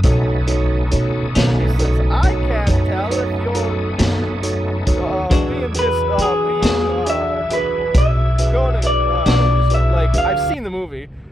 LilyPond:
<<
  \new Staff \with { instrumentName = "Clean electric guitar" } { \time 12/8 \key e \major \tempo 4. = 46 r1. | r8 b'8 gis'4 e''8 b'8 e''4 d''8 d''8 e''8 eis''8 | }
  \new Staff \with { instrumentName = "Tine electric piano" } { \time 12/8 \key e \major <dis' fis' a' cis''>8 <dis' fis' a' cis''>8 <dis' fis' a' cis''>8 <dis' fis' a' cis''>8 <dis' fis' a' cis''>8 <dis' fis' a' cis''>8 <dis' fis' a' cis''>8 <dis' fis' a' cis''>8 <dis' fis' a' cis''>8 <dis' fis' a' cis''>8 <dis' fis' a' cis''>8 <dis' fis' a' cis''>8 | <d' fis' gis' b'>8 <d' fis' gis' b'>8 <d' fis' gis' b'>8 <d' fis' gis' b'>8 <d' fis' gis' d''>8 <d' fis' gis' b'>8 <d' fis' gis' cis''>8 <d' fis' gis' b'>8 <d' fis' gis' b'>8 <d' fis' gis' b'>8 <d' fis' gis' b'>8 <d' fis' gis' b'>8 | }
  \new Staff \with { instrumentName = "Tonewheel organ" } { \time 12/8 \key e \major <a b cis' dis'>1. | <fis d' e' gis'>1. | }
  \new Staff \with { instrumentName = "Clean electric guitar" } { \clef bass \time 12/8 \key e \major r4. <b, dis a cis'>8 r2 r8 <b, dis a cis'>8 r4 | <e gis d' fis'>8 r4 <e gis d' fis'>8 r2 r8 <e gis d' fis'>8 r4 | }
  \new Staff \with { instrumentName = "Upright bass" } { \clef bass \time 12/8 \key e \major b,,4 b,8 b,,4. fis,4. fis,4 dis,8 | e,4 e8 e,4. b,,4. b,,4 d,8 | }
  \new DrumStaff \with { instrumentName = "Drums" } \drummode { \time 12/8 <hh bd>8 hh8 hh8 <hh sn>8 hh8 <hh bd>8 <hh bd>8 hh8 hh8 <hh sn>8 hh8 <hh bd>8 | <hh bd>8 hh8 hh8 <hh sn>8 hh8 hh8 <hh bd>8 hh8 hh8 <hh sn>8 hh8 hh8 | }
>>